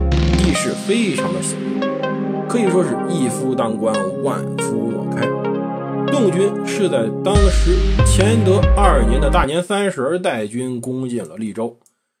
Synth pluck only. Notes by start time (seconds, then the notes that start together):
0.55 D#5
1.18 C5
1.82 C#5
2.03 C5
2.67 A#4
3.94 C#5
4.59 A#4
5.22 C5
5.45 A#4
6.08 C#5
7.36 D#5
7.99 C5
8.63 C#5
8.84 C5